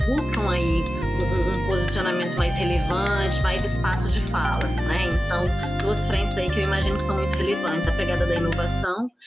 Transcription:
Already playing: C2 C3 D#3 G3 A#3 F4
0.00 D#5, kick, shaker
0.16 A#3 D4 D#4 F4 C5, closed hi-hat, low woodblock, shaker
0.34 finger snap, shaker
0.52 closed hi-hat, shaker
0.68 kick, shaker
0.86 closed hi-hat, shaker
1.02 G1 A#4, shaker
1.20 closed hi-hat, shaker
1.35 A#3 D4 D#4 F4 C5, kick, shaker
1.54 closed hi-hat, shaker
1.71 D5, shaker
1.88 finger snap, closed hi-hat, shaker
2.03 A#3 D#4 F4 D5 D#5, shaker
2.22 D#5, closed hi-hat, low woodblock, shaker
2.38 C2 G5, kick, shaker
2.56 closed hi-hat, shaker
2.72 kick, shaker
2.90 A#3 D4 D#4 F4 C5 F5, closed hi-hat, low woodblock, shaker
3.06 D#5, finger snap, shaker
3.25 closed hi-hat, shaker
3.41 kick, shaker
3.58 G1, closed hi-hat, shaker
3.74 A#1, shaker
3.93 closed hi-hat, low woodblock, shaker
4.09 kick, shaker
4.27 closed hi-hat, shaker
4.44 G5, shaker
4.60 A#3 D4 D#4 F4 C5, finger snap, closed hi-hat, shaker
4.76 A#3 D4 D#4 F4 D5, low woodblock, shaker
4.95 closed hi-hat, shaker
5.11 G1 C4, kick, shaker
5.29 closed hi-hat, shaker
5.46 F5, kick, shaker
5.62 G3 C4 D4 F4 C5, closed hi-hat, low woodblock, shaker
5.80 finger snap, shaker
5.97 closed hi-hat, shaker
6.14 F5, kick, shaker
6.31 closed hi-hat, shaker
6.47 D2 D5, shaker
6.65 closed hi-hat, shaker
6.81 G3 C4 D4 F4 C5, kick, shaker
6.99 closed hi-hat, shaker
7.16 C5, shaker
7.33 finger snap, closed hi-hat, shaker
7.48 G3 C4 D4 F4 D5 F5, shaker
7.67 closed hi-hat, low woodblock, shaker
7.84 G1, kick, shaker
8.02 closed hi-hat, shaker
8.18 kick, shaker
8.35 G3 C4 D4 F4 C5, closed hi-hat, low woodblock, shaker
8.52 F5, finger snap, shaker
8.70 closed hi-hat, shaker

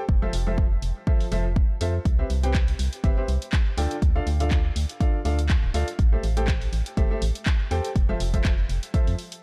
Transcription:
0.09 F1, kick
0.22 F3 F4 A4 C5 E5
0.33 F1, open hi-hat
0.47 F3 F4 A4 C5 E5
0.58 kick
0.82 F1, open hi-hat
1.07 F3 F4 A4 C5 E5, kick
1.20 open hi-hat
1.32 F1 F3 F4 A4 C5 E5, open hi-hat
1.56 kick
1.81 F2 F4 A4 C5 E5, open hi-hat
2.05 C2, kick, closed hi-hat
2.19 C4 G4 B4 C5 E5
2.30 C2, open hi-hat
2.43 C4 G4 B4 C5 G5, closed hi-hat
2.54 kick, clap, closed hi-hat
2.68 open hi-hat
2.79 C2, open hi-hat
2.93 closed hi-hat
3.04 G1 C4 G4 B4 C5 E5, kick, closed hi-hat
3.17 C4 G4 B4 C5 E5
3.28 C2, open hi-hat
3.42 closed hi-hat
3.53 kick, clap, closed hi-hat
3.77 D2 D3 F4 A4 D5 G5, open hi-hat
3.91 closed hi-hat
4.02 D2, kick, closed hi-hat
4.16 D3 F4 A4 D5 F5
4.27 D2, open hi-hat
4.40 D3 F4 A4 D5 F5, closed hi-hat
4.51 kick, clap, closed hi-hat
4.76 D2, open hi-hat
4.89 closed hi-hat
5.00 D3 F4 A4 D5 F5, kick, closed hi-hat
5.25 D2 D3 F4 A4 D5 F5, open hi-hat
5.39 closed hi-hat
5.49 kick, clap, closed hi-hat
5.63 D1
5.74 D2 F4 A4 D5 F5, open hi-hat
5.88 closed hi-hat
5.99 A1, kick, closed hi-hat
6.12 A3 G4 A4 C5 E5
6.23 A1, open hi-hat
6.37 A3 G4 A4 C5 G5, closed hi-hat
6.48 kick, clap, closed hi-hat
6.62 open hi-hat
6.73 A1, open hi-hat
6.86 closed hi-hat
6.97 G1 A3 G4 A4 C5 E5, kick, closed hi-hat
7.11 A3 G4 A4 C5 E5
7.22 A1, open hi-hat
7.35 closed hi-hat
7.46 kick, clap, closed hi-hat
7.71 E2 G4 A4 C5 G5, open hi-hat
7.85 closed hi-hat
7.96 F1, kick, closed hi-hat
8.09 F3 F4 A4 C5 E5
8.20 F1, open hi-hat
8.34 F3 F4 A4 C5 E5, kick, closed hi-hat
8.44 kick, clap, closed hi-hat
8.69 F1, open hi-hat
8.83 closed hi-hat
8.94 F3 F4 A4 C5 E5, kick, closed hi-hat
9.07 F2, open hi-hat
9.19 open hi-hat
9.32 closed hi-hat

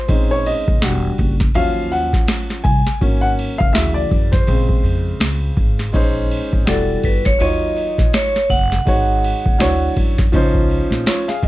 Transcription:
Already playing: C5
0.08 A#1 G#3 C4 C#4 D#4, kick, ride
0.31 C#5
0.46 D#5, ride
0.68 F#1, kick
0.81 E1 G3 D4 F#4, snare, hi-hat pedal, ride
1.18 F#1, kick, ride
1.40 kick, snare
1.55 D#2 F3 F#3 C#4 F5, ride
1.92 F#5, ride
2.13 kick, snare
2.28 snare, hi-hat pedal, ride
2.50 snare
2.64 C2 G#5, kick, ride
2.87 snare
3.01 G#1 F#3 A#3 C#4, kick, ride
3.21 F#5
3.39 ride
3.58 F#1 F5, kick, ride
3.73 D2 C#3 E3 F#3 E5, snare, hi-hat pedal, ride
3.94 D5
4.11 F#2, kick, ride
4.32 C5, kick, snare, ride
4.47 A#2 C#3 G#3 C4, kick, ride
4.69 kick
4.84 F2, ride
5.06 ride
5.20 C#2, snare, hi-hat pedal, ride
5.57 G#1, kick, ride
5.79 snare, ride
5.92 A#1 G#3 C#4 D#4 C5, kick, crash, ride
6.31 ride
6.53 G#1, kick
6.66 E1 G3 E4 F#4 A4 D5, snare, hi-hat pedal, ride
7.03 G1 B4, kick, ride
7.25 C#5, kick, snare
7.39 D#2 F#3 D#4 F4 C#5 D#5, ride
7.77 ride
7.98 A#1, kick, snare
8.13 C#5, snare, hi-hat pedal, ride
8.36 snare
8.50 F#1 F#5, kick, ride
8.72 snare
8.85 G#1 G#3 D#4 F#4 C#5, kick, ride
9.24 ride
9.46 F#1, kick
9.58 D2 F#3 D4 E4 C#5, snare, hi-hat pedal, ride
9.97 F#2, kick, ride
10.18 kick, snare
10.32 C#2 F3 C#4 D#4 C5, kick, ride
10.54 kick
10.70 ride
10.90 A#1, snare
11.06 F4 C#5, snare, hi-hat pedal, ride
11.28 G#4 F5, snare
11.43 G#1 D#5, kick, ride

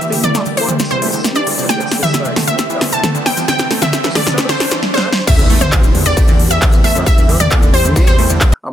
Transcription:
Already playing: E3 G3 A#3 G4 E5, riser
0.01 E2 E3, closed hi-hat, cabasa
0.12 E2 D3, open hi-hat
0.23 E2 C3 D5, closed hi-hat, mid tom, cabasa
0.35 A3, snare, closed hi-hat, cabasa
0.46 E1 D3, closed hi-hat, cabasa
0.57 E2 C5, open hi-hat
0.68 E2 E3, closed hi-hat, mid tom, cabasa
0.79 D3, snare, closed hi-hat, cabasa
0.90 E2 C3 C5, cabasa
1.02 E2 A3, open hi-hat
1.13 E2 D3, closed hi-hat, cabasa
1.24 snare, closed hi-hat, cabasa
1.35 E2 E3 D5, closed hi-hat, cabasa
1.47 E2 D3, open hi-hat
1.58 F2 C3, open hi-hat, cabasa
1.69 A3 C4 G5, snare, closed hi-hat, cabasa
1.80 E2 D3, closed hi-hat, cabasa
1.92 E2, snare, open hi-hat
2.03 E2 E3 E5, closed hi-hat, mid tom, cabasa
2.14 D3, snare, closed hi-hat, cabasa
2.25 E1 C3, closed hi-hat, cabasa
2.36 E2 A3, snare, open hi-hat, mid tom
2.47 E2 D3 E5, closed hi-hat, cabasa
2.58 snare, closed hi-hat, cabasa
2.70 E2 E3, cabasa
2.81 E2 D3, snare, open hi-hat
2.92 E2 C3 A5, closed hi-hat, cabasa
3.03 A3, snare, closed hi-hat, mid tom, cabasa
3.15 E2 D3, closed hi-hat, cabasa
3.26 E2 G5, snare, open hi-hat
3.37 F2 E3, closed hi-hat, cabasa
3.48 D3 G5, snare, closed hi-hat, cabasa
3.59 E2 C3, snare, closed hi-hat, cabasa
3.71 E2 A3, snare, open hi-hat
3.82 E2 D3 E5, snare, closed hi-hat, mid tom, cabasa
3.93 snare, closed hi-hat, cabasa
4.04 E1 E3, snare, closed hi-hat, cabasa
4.15 E2 D3 D5, snare, open hi-hat, mid tom
4.27 E2 C3, snare, closed hi-hat, mid tom, cabasa
4.38 A3, snare, closed hi-hat, cabasa
4.49 E2 D3 C5, snare, closed hi-hat, cabasa
4.60 E2, snare, open hi-hat
4.71 E2 E3, snare, closed hi-hat, cabasa
4.83 snare
4.94 C5, snare
5.13 snare
5.27 D3 E3 G3 A#3 G4 E5, kick, closed hi-hat, crash, ride, impact, cabasa
5.39 E2 C3, closed hi-hat, cabasa
5.50 E2 A3, open hi-hat
5.61 E2 D3 C5, closed hi-hat, mid tom, cabasa
5.72 kick, clap, closed hi-hat, ride, cabasa
5.83 E1 E3, closed hi-hat, cabasa
5.95 E2 D3, open hi-hat, mid tom
6.06 E2 C3 D5, closed hi-hat, cabasa
6.17 A3, kick, closed hi-hat, ride, cabasa
6.28 E2 D3, closed hi-hat, cabasa
6.39 E2, open hi-hat
6.51 E2 E3 E5, closed hi-hat, cabasa
6.62 D3, kick, clap, closed hi-hat, mid tom, ride, cabasa
6.72 E2 C3, closed hi-hat, cabasa
6.84 E2 A3 E5, open hi-hat
6.95 F2 D3, closed hi-hat, cabasa
7.06 E5, kick, closed hi-hat, ride, cabasa
7.18 E2 E3, closed hi-hat, cabasa
7.29 E2 D3, open hi-hat
7.40 E2 C3 D5, closed hi-hat, mid tom, cabasa
7.51 A3, kick, clap, closed hi-hat, ride, cabasa
7.62 E1 D3, closed hi-hat, cabasa
7.74 E2 C5, open hi-hat
7.85 E2 E3, closed hi-hat, mid tom, cabasa
7.96 D3, kick, closed hi-hat, ride, cabasa
8.07 E2 C3 C5, closed hi-hat, cabasa
8.18 E2 A3, open hi-hat
8.30 E2 D3, closed hi-hat, cabasa
8.41 kick, clap, closed hi-hat, ride, cabasa

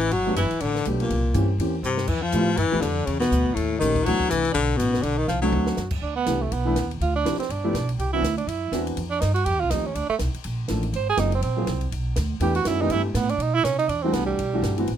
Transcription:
Already playing: A1 E3 E4
0.01 ride
0.11 G1 F#3 F#4, ride
0.26 F#3 A3 B3 D4 G4
0.36 F#1 E3 E4, hi-hat pedal, ride
0.51 muted upright bass stroke, ride
0.60 A1 D3 D4, ride
0.75 snare
0.85 B1 F#3 A3 B3 D4 G4, hi-hat pedal, ride
1.00 A#2 A#3, ride
1.10 C2, ride
1.34 G2 E3 A#3 C4 C#4 G4, hi-hat pedal, ride
1.58 E2 E3 A#3 C4 C#4 G4, ride
1.83 G2 C3 C4, hi-hat pedal
1.97 snare
2.08 F2 E3 E4, kick, crash
2.22 F3 F4
2.32 A2 F3 A3 B3 E4 G4, hi-hat pedal, ride
2.57 G2 E3 E4, ride
2.65 F2
2.72 E2 F3 A3 B3 E4 G4
2.81 F2 D3 D4, hi-hat pedal, ride
3.06 E2 C#3 C#4, ride
3.19 B2 B3, snare, ride
3.32 D2, hi-hat pedal
3.46 kick
3.54 D#2 A2 A3, ride
3.79 A#1 D#3 A3 A#3 C#4 D#4 G4, hi-hat pedal, ride
3.95 kick, ride
4.03 D2 E3 F#3 A3 B3 F#4, ride
4.07 D4 F#4
4.20 muted upright bass stroke, kick
4.29 C2 E3 E4, hi-hat pedal, ride
4.45 ride
4.52 B1 D3 D4, ride
4.77 A1 B2 B3, hi-hat pedal, ride
4.94 snare
5.02 B1 D3 D4, ride
5.17 D#3 D#4
5.28 C2 F3 F4, snare, hi-hat pedal
5.42 F#3 A3 C4 D4 F#4 A4, high tom
5.52 D2, high tom
5.66 snare
5.77 F#2, snare, hi-hat pedal
5.91 kick, crash
6.02 D2 D4
6.16 B3
6.26 C2 E3 A3 B3 D4 G4, snare, hi-hat pedal, ride
6.42 A3
6.52 B1 B3, ride
6.65 E3 A3 B3 D4 E4
6.76 D#2, snare, hi-hat pedal, ride
6.91 ride
7.00 D2 F4, ride
7.16 D4
7.24 C2 F3 C4 D4 E4 G4, snare, hi-hat pedal, ride
7.34 snare
7.38 C4, muted upright bass stroke, snare, ride
7.49 G1 D4, ride
7.64 F3 A3 B3 E4 G4
7.73 B1, snare, hi-hat pedal, ride
7.89 ride
7.98 C2 G4, ride
8.13 E3 B3 C4 D4 E4 F#4
8.22 D2, snare, hi-hat pedal, ride
8.37 D4, ride
8.47 F#2 E4, ride
8.72 E2 E3 B3 C4 D4 F#4, snare, hi-hat pedal, ride
8.87 ride
8.97 F2, ride
9.10 D4
9.20 G2 D#4, snare, hi-hat pedal, ride
9.34 F#4, ride
9.45 F2 G4, ride
9.55 D#2
9.60 C2 F4
9.70 D#2 F3 A3 C4 D#4 G4, snare, hi-hat pedal, ride
9.86 C#4
9.95 D2 D4, ride
10.09 A3, muted upright bass stroke
10.19 C2, snare, hi-hat pedal, ride
10.34 muted upright bass stroke, ride
10.44 A#1, ride
10.68 A1 F3 A3 A#3 D4 A4, snare, hi-hat pedal, ride
10.83 ride
10.93 G#1 C5, ride
11.10 G#4
11.17 F#1 F#3 A#3 C4 D#4 F4 G#4, snare, hi-hat pedal, ride
11.32 C4, ride
11.42 A#1 C4, ride
11.57 F#3 A#3 C4 F4 G#4
11.67 C2, snare, hi-hat pedal, ride
11.81 ride
11.92 B1, ride
12.16 D2, snare, hi-hat pedal, ride
12.40 E2 E3 A3 B3 D4 G4, ride
12.55 F#4, ride
12.65 F#2 D#3 G#3 A#3 C#4 E4 F#4, snare, hi-hat pedal, ride
12.81 E3 A3 B3 D4 D#4 G4
12.90 G2 E3 A3 B3 D4 E4 G4, ride
13.05 G3
13.14 A2 B3, snare, hi-hat pedal, ride
13.29 D4, ride
13.38 B2 D#4, ride
13.55 E4
13.63 C3 C#4, snare, hi-hat pedal, ride
13.79 D#4, ride
13.88 E2 D4, ride
14.02 E3 G3 A3 C4 D4 F#4
14.13 C2 B3, snare, hi-hat pedal, ride
14.26 G3
14.38 B1, ride
14.53 E3 G3 A3 D4 F#4
14.62 G1, snare, hi-hat pedal, ride
14.77 E3 A3 B3 C4 F#4, ride
14.87 A1, ride

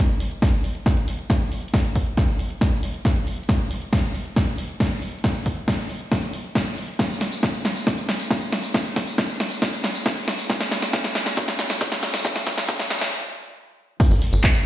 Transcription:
0.09 closed hi-hat
0.20 open hi-hat
0.31 closed hi-hat
0.42 kick, snare, closed hi-hat
0.53 closed hi-hat
0.64 open hi-hat
0.75 closed hi-hat
0.86 kick, snare, closed hi-hat
0.97 closed hi-hat
1.08 open hi-hat
1.19 closed hi-hat
1.30 kick, snare, closed hi-hat
1.41 closed hi-hat
1.52 open hi-hat
1.63 closed hi-hat
1.68 closed hi-hat
1.74 kick, snare, closed hi-hat
1.85 closed hi-hat
1.95 kick, open hi-hat
2.06 closed hi-hat
2.17 kick, snare, closed hi-hat
2.28 closed hi-hat
2.39 open hi-hat
2.50 closed hi-hat
2.61 kick, snare, closed hi-hat
2.72 closed hi-hat
2.83 open hi-hat
2.94 closed hi-hat
3.05 kick, snare, closed hi-hat
3.16 closed hi-hat
3.27 open hi-hat
3.38 closed hi-hat
3.43 closed hi-hat
3.49 kick, snare, closed hi-hat
3.60 closed hi-hat
3.71 open hi-hat
3.82 closed hi-hat
3.93 kick, snare, closed hi-hat
4.04 closed hi-hat
4.15 open hi-hat
4.26 closed hi-hat
4.36 kick, snare, closed hi-hat
4.47 closed hi-hat
4.58 open hi-hat
4.69 closed hi-hat
4.80 kick, snare, closed hi-hat
4.91 closed hi-hat
5.02 open hi-hat
5.13 closed hi-hat
5.19 closed hi-hat
5.24 kick, snare, closed hi-hat
5.35 closed hi-hat
5.46 kick, open hi-hat
5.57 closed hi-hat
5.68 kick, snare, closed hi-hat
5.79 closed hi-hat
5.90 open hi-hat
6.01 closed hi-hat
6.12 kick, snare, closed hi-hat
6.23 closed hi-hat
6.33 open hi-hat
6.44 closed hi-hat
6.55 kick, snare, closed hi-hat
6.66 closed hi-hat
6.77 open hi-hat
6.88 closed hi-hat
6.94 closed hi-hat
6.99 kick, snare, closed hi-hat, tambourine
7.10 closed hi-hat, tambourine
7.21 snare, open hi-hat
7.32 closed hi-hat, tambourine
7.43 kick, snare, closed hi-hat, tambourine
7.54 closed hi-hat, tambourine
7.65 snare, open hi-hat
7.76 closed hi-hat, tambourine
7.87 kick, snare, closed hi-hat, tambourine
7.98 closed hi-hat, tambourine
8.09 snare, open hi-hat
8.20 closed hi-hat, tambourine
8.31 kick, snare, closed hi-hat, tambourine
8.42 closed hi-hat, tambourine
8.52 snare, open hi-hat
8.63 closed hi-hat, tambourine
8.69 closed hi-hat
8.74 kick, snare, closed hi-hat, tambourine
8.85 closed hi-hat, tambourine
8.96 kick, snare, open hi-hat
9.07 closed hi-hat, tambourine
9.18 kick, snare, closed hi-hat, tambourine
9.29 closed hi-hat, tambourine
9.40 snare, open hi-hat
9.51 closed hi-hat, tambourine
9.62 kick, snare, closed hi-hat, tambourine
9.73 closed hi-hat, tambourine
9.84 snare, open hi-hat
9.95 closed hi-hat, tambourine
10.06 kick, snare, closed hi-hat, tambourine
10.17 closed hi-hat, tambourine
10.28 snare, open hi-hat
10.39 closed hi-hat, tambourine
10.44 closed hi-hat
10.50 kick, snare, closed hi-hat, tambourine
10.61 snare, closed hi-hat, tambourine
10.71 snare, open hi-hat
10.82 snare, tambourine
10.93 kick, snare, closed hi-hat, tambourine
11.04 snare, closed hi-hat, tambourine
11.15 snare, open hi-hat
11.26 snare, closed hi-hat, tambourine
11.37 kick, snare, closed hi-hat, tambourine
11.48 snare, closed hi-hat, tambourine
11.59 snare, open hi-hat
11.70 snare, closed hi-hat, tambourine
11.81 kick, snare, closed hi-hat, tambourine
11.92 snare, closed hi-hat, tambourine
12.03 snare, open hi-hat
12.14 snare, closed hi-hat, tambourine
12.19 closed hi-hat
12.25 kick, snare, closed hi-hat, tambourine
12.36 snare, closed hi-hat, tambourine
12.47 kick, snare, open hi-hat
12.58 snare, closed hi-hat, tambourine
12.69 kick, snare, closed hi-hat, tambourine
12.79 snare, closed hi-hat, tambourine
12.90 snare, open hi-hat
13.01 snare, closed hi-hat, tambourine
14.00 kick, closed hi-hat, crash, tambourine
14.11 G1, closed hi-hat, tambourine
14.22 open hi-hat
14.33 G1, closed hi-hat, tambourine
14.44 kick, clap, closed hi-hat, tambourine
14.55 closed hi-hat, tambourine

